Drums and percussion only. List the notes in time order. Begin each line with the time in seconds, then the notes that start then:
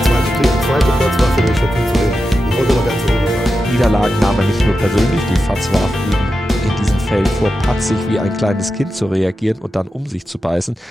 0.06 kick, hi-hat pedal, open hi-hat
0.24 hi-hat pedal, open hi-hat
0.44 kick, snare, hi-hat pedal, open hi-hat
0.62 hi-hat pedal, open hi-hat
0.81 kick, hi-hat pedal, open hi-hat
1.00 hi-hat pedal, open hi-hat
1.19 kick, snare
1.38 mid tom
1.47 floor tom
1.57 kick, closed hi-hat
1.75 open hi-hat
1.95 kick, snare, closed hi-hat
2.13 open hi-hat
2.32 kick, closed hi-hat
2.51 open hi-hat
2.70 kick, snare
2.89 open hi-hat
3.08 kick, closed hi-hat
3.26 open hi-hat
3.46 kick, snare, closed hi-hat
3.65 open hi-hat
3.84 kick, closed hi-hat
4.02 open hi-hat
4.22 kick, snare
4.41 open hi-hat
4.60 kick, closed hi-hat
4.78 open hi-hat
4.97 kick, snare, closed hi-hat
5.16 open hi-hat
5.36 kick, closed hi-hat
5.55 open hi-hat
5.74 kick, snare, closed hi-hat
5.93 open hi-hat
6.12 kick, closed hi-hat
6.49 kick, snare, closed hi-hat
6.88 kick, closed hi-hat
7.25 kick, snare, closed hi-hat
7.64 kick, crash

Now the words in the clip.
Zweite, zweite Platz war für mich schon viel zu wenig. Ich wollte mal ganz oben sein. Niederlagen nahm er nicht nur persönlich, die Fatz warf ihm in diesen Fällen vor, patzig wie ein kleines Kind zu reagieren und dann um sich zu beißen.